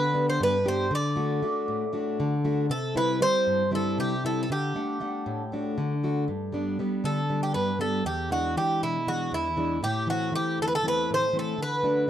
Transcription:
Already playing: D3 B4
0.14 B3 D4 G4
0.30 C5
0.40 G2 B4
0.65 B3 D4 G4 C5
0.91 D3
0.95 D5
1.16 A3 D4 F#4
1.42 A3 D4 F#4
1.68 A2
1.93 A3 D4 F#4
2.20 D3
2.45 A3 D4 F#4
2.70 C3 A4
2.94 G3 C4 E4 B4
3.20 G3 C4 E4 C5
3.47 G2
3.71 G3 C4 E4
3.75 A4
3.98 C3 G4
4.24 G3 C4 E4 A4
4.43 A4
4.50 D3 G4
4.75 A3 D4 F#5
5.00 A3 D4 F#5
5.26 A2
5.52 A3 D4 F#4
5.78 D3
6.04 A3 D4 F#4
6.28 G2
6.52 G3 B3 D4
6.79 G3 B3 D4
7.04 D3 A4
7.29 G3 B3 D4
7.43 G4
7.54 G2 B4
7.79 G3 B3 D4 A4
8.05 E2 G4
8.30 E3 G#3 D4 F#4
8.57 E3 G#3 D4 G4
8.82 B2 E4
9.07 E3 G#3 D4 F#4
9.32 E2 E4
9.57 E3 G#3 D4
9.83 A2 G4
10.07 E3 A3 C4 F#4
10.32 E3 A3 C4 G4
10.58 E2
10.62 A4
10.68 B4
10.75 A4
10.83 E3 A3 C4
10.88 B4
11.10 A2
11.14 C5
11.33 E3 A3 C4
11.39 A4
11.58 D3
11.63 B4
11.83 A3 D4 F#4

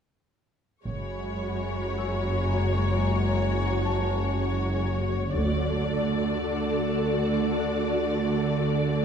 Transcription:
0.86 F#1 F#2 G#3 F#4 C#5 G#5 B5
1.61 A#5
1.98 E6
2.81 C6
3.85 A5
5.35 D2 D3 A3 F#4 A4 D5
7.60 F#6

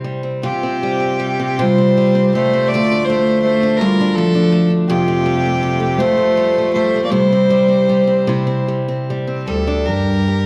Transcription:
Already playing: C3 C4 E4
0.04 G3
0.23 C4
0.43 C3 F4 G4
0.63 C4
0.83 G3
1.00 C4
1.20 G3
1.39 C4
1.59 C3 G3 F4 C5
1.78 C4
1.98 G3
2.15 C4
2.34 G3 A3 C5
2.54 C4
2.68 A3 D5
2.74 D2 F4
2.92 D4
3.05 A3 C5
3.10 A3
3.27 D4
3.42 A3 C5
3.63 D4
3.77 G3 A#4
3.81 D2 F4
4.01 D4
4.15 F3 A3 A4
4.35 D4
4.52 A3
4.70 D4
4.88 F2 C3 F4 G4
5.08 A3
5.26 G3
5.45 A3
5.63 G3
5.80 A3
5.98 F2 A3 F4 C5
6.18 A3
6.37 G3
6.58 A3
6.73 G3 A3 C5
6.96 A3
7.04 A#3 D5
7.10 C3 G3 E4 C5
7.33 C4
7.50 G3
7.68 C4
7.89 G3
8.07 C4
8.27 C3 E4
8.47 C4
8.68 G3
8.88 C4
9.10 G3
9.27 C4
9.47 D2 G3 A4
9.67 D4
9.86 G2 G4 A#4
10.28 G4

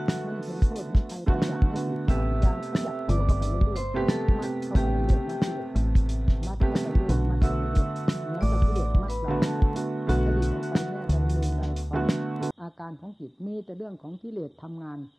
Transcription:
Already playing: D3 A3 B3 F#4 F#5
0.08 cross-stick, snare, closed hi-hat
0.43 open hi-hat
0.62 kick, closed hi-hat
0.76 closed hi-hat
0.95 kick, snare
1.09 closed hi-hat
1.26 D3 A3 B3 F#4, kick
1.42 cross-stick, snare, closed hi-hat
1.62 kick
1.73 D3 A3 B3 F#4, closed hi-hat
2.08 A1 C3 A3 B3 G4 E5 E6, kick, closed hi-hat
2.42 kick, closed hi-hat
2.63 closed hi-hat
2.75 cross-stick, snare, closed hi-hat
3.09 G1 D5 D6, closed hi-hat
3.29 kick, closed hi-hat
3.42 closed hi-hat
3.61 kick
3.76 C5 C6, closed hi-hat
3.94 C3 A3 B3 G4
4.08 A4 A5, cross-stick, snare, closed hi-hat
4.29 kick
4.41 C3 A3 B3 G4, closed hi-hat
4.62 closed hi-hat
4.75 A1 C3 A3 B3 G4 G5, kick, closed hi-hat
5.09 kick, closed hi-hat
5.29 G4 G5, closed hi-hat
5.42 cross-stick, snare, closed hi-hat
5.75 A1, closed hi-hat
5.95 kick, closed hi-hat
6.09 closed hi-hat
6.28 kick, snare
6.43 closed hi-hat
6.60 C3 A3 B3 G4, kick
6.75 cross-stick, snare, closed hi-hat
6.95 kick
7.08 B1 D3 A3 B3 F#4, closed hi-hat
7.41 D3 A3 B3 F#4 E5 E6, kick, closed hi-hat
7.75 kick, closed hi-hat
7.96 closed hi-hat
8.08 cross-stick, snare, closed hi-hat
8.41 A1 D5 D6, open hi-hat
8.62 kick
8.76 closed hi-hat
8.95 kick
9.08 B4 B5, closed hi-hat
9.28 D3 A3 B3 F#4
9.42 A4 A5, cross-stick, snare, closed hi-hat
9.62 kick
9.74 D3 A3 B3 F#4, closed hi-hat
10.07 B1 D3 A3 B3 F#4 F#5, closed hi-hat
10.42 closed hi-hat
10.63 F#4 F#5, closed hi-hat
10.75 cross-stick, snare, closed hi-hat
11.09 D2, closed hi-hat
11.30 closed hi-hat
11.43 closed hi-hat
11.62 snare
11.76 closed hi-hat
11.93 D3 A3 B3 F#4
12.09 cross-stick, snare, closed hi-hat
12.40 D3 A3 B3 F#4, closed hi-hat

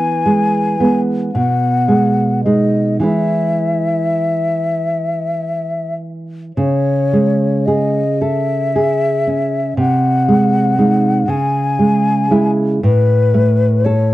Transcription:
Already playing: E3 G#5
0.26 G#3
0.80 G#3 B3
1.32 B2 F#5
1.88 G#3
2.44 G#3 D#4 D#5
3.00 E3 G#3 E4 E5
6.56 C#3 C#5
7.13 G#3
7.66 G#4 D#5
8.21 A4 E5
8.76 G#4
9.27 C#4
9.77 C3 F#5
10.28 G#3
10.78 G#3 D#4
11.28 C#3 G#5
11.79 G#3
12.31 G#3 E4
12.83 A2 B4
13.34 A3
13.85 A4 C#5

